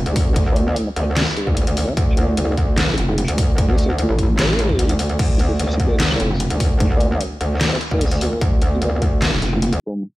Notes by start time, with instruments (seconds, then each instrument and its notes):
0.06 wobble bass D2, closed hi-hat
0.16 kick, open hi-hat
0.36 kick, closed hi-hat
0.46 wobble bass D2
0.56 closed hi-hat
0.76 closed hi-hat
0.96 wobble bass D2, closed hi-hat
1.17 snare, clap, closed hi-hat
1.37 closed hi-hat
1.47 wobble bass D2, kick
1.57 closed hi-hat
1.67 wobble bass D2, closed hi-hat
1.77 open hi-hat
1.97 wobble bass D2, kick, closed hi-hat
2.17 closed hi-hat
2.37 wobble bass D2, closed hi-hat
2.57 wobble bass D2, kick, closed hi-hat
2.78 snare, clap, closed hi-hat
2.98 wobble bass F1, closed hi-hat
3.18 closed hi-hat
3.28 wobble bass D2, closed hi-hat
3.38 kick, open hi-hat
3.58 kick, closed hi-hat
3.68 wobble bass D2
3.78 closed hi-hat
3.98 wobble bass D2, closed hi-hat
4.09 wobble bass A1
4.19 kick, closed hi-hat
4.39 wobble bass A1, snare, clap, closed hi-hat
4.59 closed hi-hat
4.69 kick
4.79 wobble bass D2, closed hi-hat
4.89 closed hi-hat
4.99 wobble bass D2, open hi-hat
5.09 closed hi-hat
5.19 wobble bass D2, kick, closed hi-hat, crash
5.39 closed hi-hat
5.59 wobble bass D2, closed hi-hat
5.80 wobble bass D2, kick, closed hi-hat
6.00 snare, clap, closed hi-hat
6.20 wobble bass F1, closed hi-hat
6.40 closed hi-hat
6.50 wobble bass D2, closed hi-hat
6.60 kick, open hi-hat
6.80 kick, closed hi-hat
6.91 wobble bass D2
7.00 closed hi-hat
7.21 closed hi-hat
7.41 wobble bass D2, closed hi-hat
7.61 snare, clap, closed hi-hat
7.81 closed hi-hat
7.91 wobble bass D2, kick
8.01 closed hi-hat
8.11 wobble bass D2, closed hi-hat
8.21 open hi-hat
8.41 wobble bass D2, kick, closed hi-hat
8.62 closed hi-hat
8.82 wobble bass D2, closed hi-hat
9.02 wobble bass D2, kick, closed hi-hat
9.22 snare, clap, closed hi-hat
9.42 wobble bass F1, closed hi-hat
9.62 closed hi-hat
9.73 wobble bass D2, closed hi-hat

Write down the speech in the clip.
как бы формально прописывали это, да. У нас был какой-то такой очень высокий уровень доверия, и как бы это всегда решалось, ну, как неформально. В процессе вот и работы там с Филиппом